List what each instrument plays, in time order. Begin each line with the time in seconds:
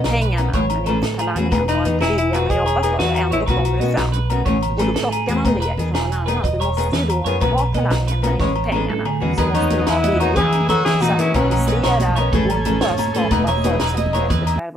Already playing: clean electric guitar D#5
0.04 fingered electric bass B1, snare, closed hi-hat, low agogo
0.21 clean electric guitar B4, closed hi-hat
0.37 steel-string acoustic guitar D#3 B3 C#4 F#4, closed hi-hat, low agogo
0.53 fingered electric bass A1, steel-string acoustic guitar E3 A3 G#4, clean electric guitar C#5, muted steel-string acoustic guitar stroke, kick, closed hi-hat
0.70 closed hi-hat, low agogo
0.86 steel-string acoustic guitar E3 A3 C#4 G#4, clean electric guitar A4, closed hi-hat, low agogo
1.02 fingered electric bass A2, clean electric guitar A4, snare, closed hi-hat
1.19 clean electric guitar G#4, closed hi-hat, low agogo
1.35 fingered electric bass E2, steel-string acoustic guitar E3 A3 C#4 G#4, clean electric guitar F#4, closed hi-hat
1.51 fingered electric bass E1, steel-string acoustic guitar E3 B3 G#4, muted steel-string acoustic guitar stroke, kick, closed hi-hat, low agogo
1.68 alto saxophone D#4, clean electric guitar B4, closed hi-hat, low agogo
1.84 fingered electric bass E2, steel-string acoustic guitar E3 B3 D#4 G#4, closed hi-hat
2.00 fingered electric bass E1, alto saxophone E4, clean electric guitar G#4, snare, closed hi-hat, low agogo
2.18 alto saxophone E4, closed hi-hat
2.33 steel-string acoustic guitar E3 B3 D#4 G#4, alto saxophone F#4, clean electric guitar B4, closed hi-hat, low agogo
2.50 fingered electric bass E1, alto saxophone G#4, clean electric guitar D#5, kick, closed hi-hat
2.66 clean electric guitar C#5, closed hi-hat, low agogo
2.83 steel-string acoustic guitar E3 B3 D#4 G#4, alto saxophone G#4, closed hi-hat, low agogo
2.99 fingered electric bass E2, alto saxophone F#4, clean electric guitar B4, snare, closed hi-hat
3.15 closed hi-hat, low agogo
3.31 fingered electric bass A1, steel-string acoustic guitar E3 B3 D#4 G#4, alto saxophone E4, clean electric guitar C#5, closed hi-hat
3.46 fingered electric bass B1, steel-string acoustic guitar D#3 B3 C#4 F#4, alto saxophone F#4, clean electric guitar B4, kick, closed hi-hat, low agogo
3.65 closed hi-hat, low agogo
3.80 fingered electric bass B2, steel-string acoustic guitar D#3 B3 C#4 F#4, clean electric guitar D#5, closed hi-hat
3.96 fingered electric bass B1, snare, closed hi-hat, low agogo
4.12 clean electric guitar B4, closed hi-hat
4.30 steel-string acoustic guitar D#3 B3 C#4 F#4, closed hi-hat, low agogo
4.45 fingered electric bass A1, steel-string acoustic guitar E3 A3 C#4 G#4, clean electric guitar C#5, kick, closed hi-hat
4.62 closed hi-hat, low agogo
4.78 steel-string acoustic guitar E3 A3 C#4 G#4, clean electric guitar A4, closed hi-hat, low agogo
4.94 fingered electric bass A2, clean electric guitar A4, snare, closed hi-hat
5.11 clean electric guitar G#4, closed hi-hat, low agogo
5.27 fingered electric bass E2, steel-string acoustic guitar E3 A3 C#4 G#4, clean electric guitar F#4, closed hi-hat
5.44 fingered electric bass E1, steel-string acoustic guitar B3 D#4 G#4, muted steel-string acoustic guitar stroke, kick, closed hi-hat, low agogo
5.60 clean electric guitar B4, closed hi-hat, low agogo
5.77 fingered electric bass E2, steel-string acoustic guitar D#3 D#4 G#4, closed hi-hat
5.93 fingered electric bass E1, clean electric guitar G#4, snare, closed hi-hat, low agogo
6.12 closed hi-hat
6.26 steel-string acoustic guitar D#3 B3 D#4 G#4, clean electric guitar B4, closed hi-hat, low agogo
6.43 fingered electric bass E1, clean electric guitar D#5, kick, closed hi-hat
6.60 clean electric guitar C#5, closed hi-hat, low agogo
6.77 steel-string acoustic guitar D#3 B3 D#4 G#4, closed hi-hat, low agogo
6.92 fingered electric bass E2, clean electric guitar B4, snare, closed hi-hat
7.09 closed hi-hat, low agogo
7.24 fingered electric bass F#2, steel-string acoustic guitar D#3 B3 D#4 G#4, clean electric guitar C#5, closed hi-hat
7.40 fingered electric bass B1, steel-string acoustic guitar D#3 B3 C#4 F#4, clean electric guitar B4, kick, closed hi-hat, low agogo
7.57 closed hi-hat, low agogo
7.74 fingered electric bass B2, steel-string acoustic guitar D#3 B3 F#4, clean electric guitar D#5, muted steel-string acoustic guitar stroke, kick, closed hi-hat
7.90 fingered electric bass B1, snare, closed hi-hat, low agogo
8.07 clean electric guitar B4, closed hi-hat
8.22 steel-string acoustic guitar D#3 B3 C#4 F#4, closed hi-hat, low agogo
8.39 fingered electric bass A1, steel-string acoustic guitar E3 G#3 C#4 G#4, clean electric guitar C#5, kick, snare
8.56 low agogo
8.72 steel-string acoustic guitar E3 G#3 C#4, clean electric guitar A4, high tom, low agogo
8.76 steel-string acoustic guitar G#4
8.89 fingered electric bass A2, clean electric guitar A4, mid tom
9.05 clean electric guitar G#4, mid tom, low agogo
9.20 fingered electric bass E2, steel-string acoustic guitar E3 G#3 C#4 G#4, clean electric guitar F#4, floor tom
9.38 fingered electric bass E2, steel-string acoustic guitar D#3 B3 D#4 G#4, transistor combo organ B3 G#4 D#5, clean electric guitar B4, kick, closed hi-hat, muted conga, low agogo
9.54 trumpet B3, alto saxophone D#4, clean electric guitar C#5, closed hi-hat, low conga, low agogo
9.62 high conga
9.70 steel-string acoustic guitar D#3 B3 D#4 G#4, closed hi-hat, muted conga, low conga
9.79 low conga
9.87 fingered electric bass E2, trumpet B3, alto saxophone E4, clean electric guitar B4, snare, closed hi-hat, low agogo
10.03 clean electric guitar D#5, closed hi-hat, muted conga
10.12 high conga, low conga
10.19 steel-string acoustic guitar D#3 B3 D#4 G#4, trumpet D#4, alto saxophone F#4, clean electric guitar C#5, closed hi-hat, low agogo
10.36 fingered electric bass E3, trumpet E4, alto saxophone G#4, clean electric guitar B4, kick, closed hi-hat, muted conga, low conga
10.52 closed hi-hat, low agogo
10.61 high conga, low conga
10.68 steel-string acoustic guitar D#3 B3 D#4 G#4, trumpet F#4, alto saxophone A4, clean electric guitar C#5, closed hi-hat, muted conga, low conga, low agogo
10.85 fingered electric bass E3, trumpet E4, alto saxophone G#4, snare, closed hi-hat
10.94 low conga
11.02 trumpet D#4, alto saxophone F#4, clean electric guitar B4, closed hi-hat, muted conga, low agogo
11.11 high conga
11.18 steel-string acoustic guitar D#3 B3 D#4 G#4, trumpet C#4, alto saxophone E4, closed hi-hat
11.34 fingered electric bass B1, steel-string acoustic guitar D#3 B3 C#4 F#4, trumpet F#3, alto saxophone C#4, transistor combo organ C#4 D#4 B4, kick, closed hi-hat, muted conga, low agogo
11.51 closed hi-hat, low conga, low agogo
11.59 high conga
11.67 steel-string acoustic guitar D#3 B3 C#4 F#4, clean electric guitar B4, closed hi-hat, muted conga, low conga
11.76 low conga
11.84 fingered electric bass B1, clean electric guitar C#5, snare, closed hi-hat, low agogo
12.00 closed hi-hat, muted conga
12.08 high conga, low conga
12.16 steel-string acoustic guitar D#3 B3 C#4, clean electric guitar C#5, closed hi-hat, low agogo
12.32 fingered electric bass A1, steel-string acoustic guitar E3 A3 C#4 G#4, clean electric guitar A4, transistor combo organ A4 G#5, kick, closed hi-hat, muted conga, low conga
12.50 closed hi-hat, low agogo
12.57 high conga, low conga
12.65 steel-string acoustic guitar E3 A3 C#4 G#4, clean electric guitar A4, closed hi-hat, muted conga, low conga, low agogo
12.81 fingered electric bass A2, clean electric guitar C#5, snare, closed hi-hat
12.91 low conga
12.98 snare, closed hi-hat, muted conga, low agogo
13.07 high conga
13.14 steel-string acoustic guitar E3 A3 C#4 G#4, clean electric guitar A4, closed hi-hat
13.24 low conga
13.31 fingered electric bass E1, steel-string acoustic guitar E3 B3 D#4, transistor combo organ D#4 E4 G#4, clean electric guitar B4, muted steel-string acoustic guitar stroke, kick, closed hi-hat, muted conga, low agogo
13.47 clean electric guitar C#5, closed hi-hat, low conga, low agogo
13.57 high conga
13.63 steel-string acoustic guitar E3 B3 D#4 G#4, closed hi-hat, muted conga, low conga
13.74 low conga
13.80 fingered electric bass E1, clean electric guitar B4, snare, closed hi-hat, low agogo
13.97 clean electric guitar D#5, closed hi-hat, muted conga
14.06 high conga, low conga
14.13 steel-string acoustic guitar E3 B3 D#4 G#4, clean electric guitar C#5, closed hi-hat, low agogo
14.30 fingered electric bass E2, clean electric guitar B4, kick, closed hi-hat, muted conga, low conga
14.47 closed hi-hat, low agogo
14.56 high conga, low conga